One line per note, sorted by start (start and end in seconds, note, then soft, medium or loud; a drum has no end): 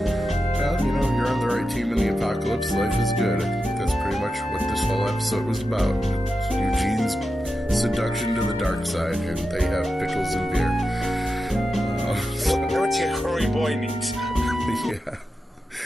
0.00 0.74 G#3 medium
0.00 0.74 D#4 medium
0.00 0.75 G4 medium
0.00 0.33 D#5 medium
0.04 0.28 F1 medium
0.04 0.99 F3 medium
0.04 0.99 C5 soft
0.04 0.97 C5 loud
0.04 1.00 D#5 soft
0.04 kick medium
0.04 snare soft
0.04 shaker medium
0.09 1.01 G5 medium
0.29 0.98 F1 medium
0.29 0.84 F5 medium
0.29 cross-stick medium
0.29 snare soft
0.29 shaker soft
0.53 snare soft
0.53 shaker medium
0.77 1.46 G#3 medium
0.77 1.46 C4 medium
0.77 1.46 D4 medium
0.77 kick soft
0.77 snare soft
0.77 shaker medium
0.82 1.75 A#5 loud
0.99 1.93 A#1 medium
0.99 1.94 G#4 soft
0.99 1.69 A#4 medium
0.99 1.95 C5 soft
0.99 kick medium
0.99 snare soft
1.03 1.95 A#2 medium
1.03 1.96 D5 soft
1.03 1.97 F5 medium
1.03 shaker medium
1.25 cross-stick medium
1.25 snare soft
1.25 shaker soft
1.49 1.93 G#3 soft
1.49 1.93 C4 medium
1.49 1.94 D4 medium
1.49 snare soft
1.49 shaker medium
1.73 kick soft
1.73 snare soft
1.73 shaker medium
1.95 2.19 D#2 medium
1.95 2.90 D#3 medium
1.95 2.65 G3 medium
1.95 2.65 D4 medium
1.95 2.65 F4 medium
1.95 3.83 G4 medium
1.95 3.84 A#4 medium
1.95 3.84 D5 loud
1.95 3.85 D5 medium
1.95 kick medium
1.95 cross-stick medium
1.95 snare soft
1.95 shaker medium
2.00 3.86 F5 medium
2.20 2.88 D#2 medium
2.20 snare soft
2.20 shaker soft
2.44 snare soft
2.49 2.55 F5 medium
2.67 3.13 G3 medium
2.67 3.13 D4 medium
2.67 3.13 F4 medium
2.67 kick soft
2.67 snare soft
2.67 shaker medium
2.71 3.20 G5 medium
2.91 3.83 A#1 medium
2.91 3.86 A#2 medium
2.91 kick medium
2.91 cross-stick medium
2.91 snare soft
2.91 shaker medium
3.16 3.60 G3 medium
3.16 3.60 D4 medium
3.16 3.61 F4 medium
3.16 3.41 F5 medium
3.16 snare soft
3.16 shaker soft
3.39 3.67 F5 medium
3.39 cross-stick medium
3.39 snare soft
3.39 shaker medium
3.63 4.55 A3 medium
3.63 4.55 C4 medium
3.63 4.56 F#4 medium
3.63 3.90 G5 medium
3.63 kick soft
3.63 snare soft
3.63 shaker medium
3.85 4.10 D2 medium
3.85 4.81 D3 medium
3.85 5.73 A4 medium
3.85 5.74 C5 soft
3.85 5.77 C5 loud
3.85 5.75 D5 soft
3.85 4.12 A5 loud
3.85 kick medium
3.85 snare soft
3.85 shaker medium
3.90 5.76 F#5 medium
4.11 4.79 D2 medium
4.11 5.51 A5 loud
4.11 cross-stick medium
4.11 snare soft
4.11 shaker soft
4.35 snare soft
4.59 5.27 A3 medium
4.59 5.27 C4 medium
4.59 5.27 F#4 medium
4.59 kick soft
4.59 snare soft
4.59 shaker medium
4.83 5.74 A1 loud
4.83 5.76 A2 medium
4.83 kick medium
4.83 snare soft
4.83 shaker medium
5.06 cross-stick medium
5.06 snare soft
5.06 shaker soft
5.31 5.75 A3 medium
5.31 5.75 C4 medium
5.31 5.75 F#4 medium
5.31 snare soft
5.54 kick soft
5.54 snare soft
5.54 shaker medium
5.78 6.00 G1 medium
5.78 6.72 G3 medium
5.78 6.26 C4 medium
5.78 6.26 F4 medium
5.78 6.95 A#4 medium
5.78 6.26 A#4 medium
5.78 7.38 C5 loud
5.78 6.96 C5 medium
5.78 kick medium
5.78 cross-stick medium
5.78 snare soft
5.78 shaker medium
5.82 6.97 F5 medium
6.02 6.70 G1 medium
6.02 snare soft
6.02 shaker soft
6.25 6.53 F5 medium
6.25 snare soft
6.25 shaker medium
6.49 6.94 C4 medium
6.49 6.94 F4 medium
6.49 6.94 A#4 medium
6.49 7.01 G5 loud
6.49 kick soft
6.49 snare soft
6.49 shaker medium
6.73 7.65 D2 medium
6.73 7.67 D3 medium
6.73 kick medium
6.73 cross-stick medium
6.73 snare soft
6.73 shaker medium
6.97 7.65 C4 medium
6.97 7.65 F4 medium
6.97 7.67 A#4 soft
6.97 7.66 A#4 medium
6.97 7.70 C5 soft
6.97 7.70 F5 soft
6.97 7.25 F5 medium
6.97 snare soft
6.97 shaker soft
7.21 7.48 D#5 medium
7.21 cross-stick medium
7.21 snare soft
7.45 9.12 D5 medium
7.45 kick soft
7.45 snare soft
7.45 shaker medium
7.66 7.91 A#1 medium
7.66 8.63 A#2 medium
7.66 8.17 G#3 medium
7.66 9.54 G#4 medium
7.66 9.32 A#4 loud
7.66 9.56 A#4 soft
7.66 9.11 D5 soft
7.66 kick medium
7.66 snare soft
7.66 shaker medium
7.70 8.17 D4 medium
7.70 8.17 F4 medium
7.70 9.57 F5 medium
7.93 8.60 A#1 medium
7.93 cross-stick medium
7.93 snare soft
7.93 shaker soft
8.16 snare soft
8.16 shaker medium
8.40 9.08 G#3 medium
8.40 9.08 D4 medium
8.40 9.09 F4 medium
8.40 kick soft
8.40 snare soft
8.40 shaker medium
8.64 9.56 F2 medium
8.64 9.57 F3 medium
8.64 kick medium
8.64 snare soft
8.64 shaker medium
8.88 cross-stick medium
8.88 snare soft
8.88 shaker soft
9.12 9.43 G#3 medium
9.12 9.43 D4 medium
9.12 9.43 F4 medium
9.12 9.56 D5 medium
9.12 snare soft
9.12 shaker medium
9.36 9.88 D#5 medium
9.36 kick soft
9.36 snare soft
9.36 shaker medium
9.57 10.51 D#2 medium
9.57 10.53 D#3 medium
9.57 10.27 C#4 medium
9.57 11.45 F#4 soft
9.57 11.46 F#4 loud
9.57 10.28 F#4 medium
9.57 11.46 A#4 soft
9.57 10.28 A#4 medium
9.57 kick medium
9.57 cross-stick medium
9.57 snare soft
9.57 shaker medium
9.61 11.47 C#5 soft
9.61 11.48 F6 medium
9.83 10.61 F#5 loud
9.83 snare soft
9.83 shaker soft
10.07 snare soft
10.31 10.51 C#4 medium
10.31 10.51 F#4 medium
10.31 10.51 A#4 medium
10.31 kick soft
10.31 snare soft
10.31 shaker medium
10.54 11.46 A#1 medium
10.54 11.48 A#2 medium
10.54 10.86 C#4 medium
10.54 10.86 F#4 medium
10.54 10.86 A#4 medium
10.54 kick medium
10.54 cross-stick medium
10.54 snare soft
10.54 shaker medium
10.60 10.84 G#5 loud
10.78 snare soft
10.78 shaker soft
10.83 11.52 F#5 medium
11.02 11.49 C#4 medium
11.02 11.49 F#4 medium
11.02 11.49 A#4 medium
11.02 cross-stick medium
11.02 snare soft
11.02 shaker medium
11.25 kick soft
11.25 snare soft
11.25 shaker medium
11.48 12.41 A#1 medium
11.48 12.43 A#2 medium
11.48 11.64 G#3 medium
11.48 11.65 C#4 medium
11.48 11.65 F4 medium
11.48 12.43 G#4 medium
11.48 12.41 G#4 loud
11.48 12.44 C5 soft
11.48 12.45 C#5 soft
11.48 kick medium
11.48 snare soft
11.48 shaker medium
11.54 11.74 F5 medium
11.54 12.46 F5 medium
11.73 12.43 G#3 medium
11.73 12.44 C#4 medium
11.73 12.44 F4 medium
11.73 12.20 F5 medium
11.73 cross-stick medium
11.73 snare soft
11.73 shaker soft
11.97 snare soft
11.97 shaker medium
12.21 kick soft
12.21 snare soft
12.21 shaker medium
12.43 13.37 D#2 medium
12.43 13.38 D#3 medium
12.43 12.66 C#4 medium
12.43 13.38 G4 medium
12.43 12.66 G4 medium
12.43 13.39 A#4 soft
12.43 13.39 A#4 loud
12.43 12.66 A#4 medium
12.43 12.68 G5 loud
12.43 kick medium
12.43 snare soft
12.43 shaker medium
12.47 13.40 C#5 soft
12.47 13.41 F5 medium
12.69 13.37 C#4 medium
12.69 13.38 G4 medium
12.69 13.38 A#4 medium
12.69 13.15 G5 loud
12.69 cross-stick medium
12.69 snare soft
12.69 shaker soft
12.93 snare soft
12.93 shaker medium
13.16 kick soft
13.16 snare soft
13.16 shaker medium
13.39 14.32 G#1 medium
13.39 14.33 G#3 medium
13.39 14.91 A#3 medium
13.39 14.05 B3 medium
13.39 14.05 F#4 medium
13.39 14.91 A#4 loud
13.39 14.05 A#4 medium
13.39 14.91 D#5 medium
13.39 kick medium
13.39 cross-stick medium
13.39 snare soft
13.39 shaker medium
13.45 14.91 F#5 medium
13.64 snare soft
13.64 shaker soft
13.88 snare soft
13.88 shaker medium
14.12 14.87 B5 loud
14.12 kick soft
14.12 snare soft
14.12 shaker medium
14.35 14.91 D#2 medium
14.35 14.91 D#3 medium
14.35 14.80 B3 medium
14.35 14.80 F#4 medium
14.35 kick medium
14.35 cross-stick medium
14.35 snare soft
14.35 shaker medium
14.60 snare soft
14.60 shaker soft
14.83 14.91 B3 medium
14.83 14.91 F#4 medium
14.83 14.91 A#4 medium
14.83 14.91 A#5 loud
14.83 cross-stick medium
14.83 snare soft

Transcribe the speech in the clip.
well, you know, you're on the right team in the apocalypse. Life is good. I think that's pretty much what this whole episode was about. It's Eugene's seduction to the dark side, and they have pickles and beer. Uh, so- Everything a growing boy needs. yeah.